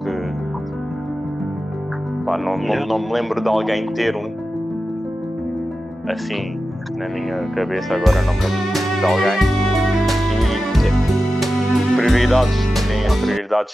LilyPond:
<<
  \new Staff \with { instrumentName = "String section" } { \time 4/4 \key g \major \tempo 4 = 90 << { r1 | r1 | r1 | d'''1 |
e'''1 | } \\ { r1 | r1 | r1 | <g fis'' b''>1~ |
<g fis'' b''>1 | } >> }
  \new Staff \with { instrumentName = "Felt piano" } { \time 4/4 \key g \major r1 | r1 | r1 | r4 d'4. e'4.~ |
e'8 fis'4 d'2 a'16 d''16 | }
  \new Staff \with { instrumentName = "Cello" } { \time 4/4 \key g \major r1 | r1 | r2 r8 b4 d'8~ | d'8 fis'8 fis'8 g'8 fis'8. e'8. d'8 |
b8 b2 a4 b8 | }
  \new Staff \with { instrumentName = "Grand piano" } { \clef bass \time 4/4 \key g \major <d, g, d b d' g'>16 d16 g'16 d16 b16 d16 d'16 d16 g,16 d16 g'16 d16 b16 d16 d'16 d16 | a,16 e16 e'16 e16 a16 e16 c'16 e16 a,16 e16 e'16 e16 a16 e16 c'16 e16 | e,16 e16 e'16 e16 a16 e16 c16 e16 a,16 e16 e'16 e16 a16 e16 c'16 e16 | g16 g16 g16 g16 g16 g16 g16 g16 d'16 g16 g16 g16 g16 g16 g16 g16 |
d16 g16 g16 g16 g16 g16 g16 g16 d'16 g16 g16 g16 g16 g16 g16 g16 | }
  \new Staff \with { instrumentName = "Upright bass" } { \clef bass \time 4/4 \key g \major r1 | r1 | r1 | g,,8 g,4. g,,2 |
g,,8 g,4. g,,2 | }
  \new DrumStaff \with { instrumentName = "Drums" } \drummode { \time 4/4 r4 r4 r4 r4 | r4 r4 r4 r4 | r4 r4 r4 r4 | <cymc bd>8 cymr8 <cymr sn>8 cymr8 <bd cymr>8 cymr8 <cymr sn>8 <bd cymr>8 |
<bd cymr>8 cymr8 <cymr sn>8 cymr8 <bd cymr>8 cymr8 <cymr sn>8 <bd cymr>8 | }
>>